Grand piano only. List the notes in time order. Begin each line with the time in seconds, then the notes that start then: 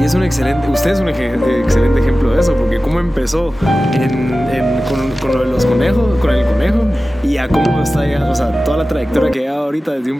Already playing: F3 C4 D4 G5
0.42 F5
0.74 D5
1.33 A#3 D4
1.42 C5
1.71 A#4
2.38 C5
3.61 B2 F3 G#3
3.65 D3 G5
4.32 F5
4.60 D#5
5.29 C5
5.54 G#3 B3
5.59 B4
6.27 D5
7.49 F3 A#3 D#4 F4
7.54 G5
8.21 F5
8.54 D#5
9.11 A#3 C4 D4
9.17 C5